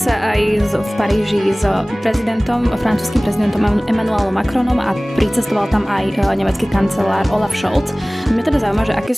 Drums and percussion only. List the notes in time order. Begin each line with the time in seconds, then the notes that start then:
0.09 kick, snare, clap
0.22 closed hi-hat
0.34 kick, closed hi-hat
0.48 closed hi-hat
0.59 kick, closed hi-hat
0.73 closed hi-hat
0.85 closed hi-hat
0.98 closed hi-hat
1.11 kick, snare, clap
1.23 closed hi-hat
1.36 closed hi-hat
1.50 closed hi-hat
1.62 kick, closed hi-hat
1.76 closed hi-hat
1.87 closed hi-hat
2.02 closed hi-hat
2.14 kick, snare, clap
2.28 closed hi-hat
2.39 kick, closed hi-hat
2.53 closed hi-hat
2.65 kick, closed hi-hat
2.79 snare, closed hi-hat
2.91 closed hi-hat
3.05 closed hi-hat
3.16 kick, snare, clap
3.30 closed hi-hat
3.42 closed hi-hat
3.56 closed hi-hat
3.67 kick, closed hi-hat
3.81 closed hi-hat
3.93 closed hi-hat
4.06 closed hi-hat
4.19 kick, snare, clap
4.32 closed hi-hat
4.44 kick, closed hi-hat
4.58 closed hi-hat
4.70 kick, closed hi-hat
4.84 snare, closed hi-hat
4.96 closed hi-hat
5.09 closed hi-hat
5.20 kick, snare, clap
5.34 closed hi-hat
5.45 open hi-hat
5.60 closed hi-hat
5.72 kick, closed hi-hat
5.85 closed hi-hat
5.97 closed hi-hat
6.10 closed hi-hat
6.23 kick, snare, clap
6.36 closed hi-hat
6.48 kick, open hi-hat
6.61 closed hi-hat
6.73 kick, closed hi-hat
6.87 snare, closed hi-hat
6.99 closed hi-hat
7.13 closed hi-hat
7.24 kick, snare, clap
7.37 closed hi-hat
7.50 closed hi-hat
7.64 closed hi-hat
7.75 kick, closed hi-hat
7.88 closed hi-hat
8.00 closed hi-hat
8.14 closed hi-hat
8.26 kick, snare, clap
8.40 closed hi-hat
8.52 kick, closed hi-hat
8.65 closed hi-hat
8.77 kick, closed hi-hat
8.91 snare, closed hi-hat
9.03 closed hi-hat